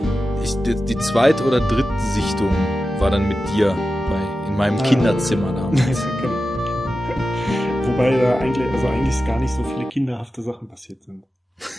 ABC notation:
X:1
M:4/4
L:1/16
Q:"Swing 16ths" 1/4=97
K:Gm
V:1 name="Harmonica"
z6 e2 d2 d2 B2 B2- | B2 G2 A2 B8 z2 | z6 e2 d2 d2 B2 B2- | B2 G2 A2 B8 z2 |]
V:2 name="Steel-string acoustic guitar"
[G,,D,G,B,G]8 [G,B,DG]6 [G,B,DG]2 | [G,B,DG]8 [G,B,DG]6 [B,DG]2 | [B,,D,F,B,A]8 [F,B,D]6 [F,B,D]2 | [C,G,B,EG]8 [G,B,EG]6 [B,EG]2 |]
V:3 name="Upright bass" clef=bass
G,,,6 B,,,4 G,,,2 G,,,2 D,,2 | E,,3 D,,3 E,,4 E,,4 z2 | B,,,6 D,,4 B,,,2 B,,,2 B,,,2 | C,,3 B,,,3 C,,4 C,,4 z2 |]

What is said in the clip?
ich, die, die zweite oder dritte Sichtung war dann mit dir bei, in meinem Ah, Kinderzimmer damals. genau. Wobei da eigentlich, also eigentlich gar nicht so viele kinderhafte Sachen passiert sind.